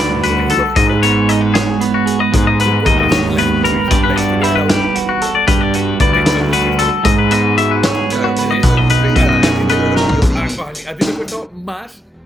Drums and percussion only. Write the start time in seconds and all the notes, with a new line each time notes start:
0.23 closed hi-hat
0.50 closed hi-hat
0.76 kick, closed hi-hat
1.03 closed hi-hat
1.29 closed hi-hat
1.55 snare, closed hi-hat
1.81 closed hi-hat
2.07 closed hi-hat
2.34 kick, closed hi-hat
2.60 closed hi-hat
2.86 kick, closed hi-hat
3.12 snare, closed hi-hat
3.38 closed hi-hat
3.65 closed hi-hat
3.91 kick, closed hi-hat
4.17 closed hi-hat
4.44 closed hi-hat
4.69 snare, closed hi-hat
4.96 closed hi-hat
5.22 closed hi-hat
5.48 kick, closed hi-hat
5.74 closed hi-hat
6.00 kick, closed hi-hat
6.26 snare, closed hi-hat
6.53 closed hi-hat
6.79 closed hi-hat
7.05 kick, closed hi-hat
7.31 closed hi-hat
7.58 closed hi-hat
7.83 snare, closed hi-hat
8.10 closed hi-hat
8.36 closed hi-hat
8.63 kick, closed hi-hat
8.90 closed hi-hat
9.16 kick, closed hi-hat
9.43 snare, closed hi-hat
9.69 closed hi-hat
9.96 snare
10.09 floor tom
10.22 kick, closed hi-hat
10.49 closed hi-hat
10.75 closed hi-hat
11.01 snare, closed hi-hat
11.28 closed hi-hat